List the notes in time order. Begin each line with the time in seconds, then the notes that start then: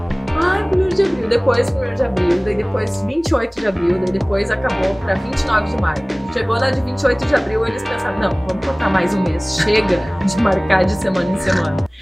0.10 C2, snare
0.27 D#2 D4 D#4 G4 A#4, kick, closed hi-hat
0.42 closed hi-hat
0.73 kick
0.91 C2 A#5, closed hi-hat
1.05 snare, closed hi-hat
1.23 D#2
1.36 G2
1.54 closed hi-hat
1.68 kick, closed hi-hat
1.86 cross-stick
2.00 C2
2.17 D4 D#4 G4 A#4, kick, closed hi-hat
2.31 snare, closed hi-hat
2.63 G2
2.87 closed hi-hat
2.94 closed hi-hat
3.26 kick
3.57 snare, closed hi-hat
3.75 D#2
3.89 C2
4.07 closed hi-hat
4.20 C2, kick, closed hi-hat
4.69 A#1 D4 D#4 G4 A#4, closed hi-hat
4.83 snare, closed hi-hat
5.01 F2
5.15 C2, snare
5.32 D#2 D4 D#4 G4 A#4, kick, closed hi-hat
5.47 closed hi-hat
5.78 kick
5.96 C2, closed hi-hat
6.10 snare, closed hi-hat
6.28 D#2
6.42 G2
6.59 closed hi-hat
6.73 kick, closed hi-hat
6.91 cross-stick
6.94 cross-stick
7.00 cross-stick
7.05 C2, cross-stick
7.11 cross-stick
7.16 cross-stick
7.22 D4 D#4 G4 A#4, kick, closed hi-hat
7.37 snare, closed hi-hat
7.68 G2
7.85 D4 D#4 G4 A#4, closed hi-hat
8.00 closed hi-hat
8.17 C2
8.31 kick
8.49 A#1, closed hi-hat
8.63 D#2, snare, closed hi-hat
8.80 D4 D#4 G4 A#4
8.94 C2 D4 D#4 G4 A#4
9.12 closed hi-hat
9.26 C2 D#3 C4 A#4 D5, kick, closed hi-hat
9.75 A#1 D4 D#4 G4 A#4, closed hi-hat
9.89 snare, closed hi-hat
10.07 F2
10.21 C2, snare
10.38 D#2 D4 D#4 G4 A#4, kick, closed hi-hat
10.52 closed hi-hat
10.84 kick
11.01 C2, closed hi-hat
11.15 snare, closed hi-hat
11.33 D#2
11.47 G2
11.65 closed hi-hat
11.79 kick, closed hi-hat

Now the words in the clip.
Ai, 1 de abril, depois 1 de abril, daí depois 28 de abril, daí depois acabou para 29 de maio. Chegou na de 28 de abril, eles pensaram: não, vamos botar mais um mês, chega de marcar de semana em semana.